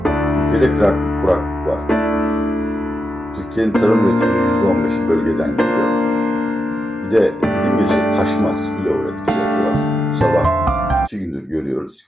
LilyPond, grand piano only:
\new Staff \with { instrumentName = "Grand piano" } { \time 4/4 \key bes \lydian \tempo 4 = 65 << { <d, d>1 | bes,4. r2 r8 | g,4. r4. <c'' a''>16 <e'' c'''>16 <f'' d'''>16 g''16 | } \\ { <a d' e' d''>2 <a d' e' d''>2 | <bes d' f' c''>8 <bes d' f' c''>4. <bes d' f' c''>2 | <a d' g' d''>8 <a d' g' d''>4. <a d' g' f''>2 | } >> }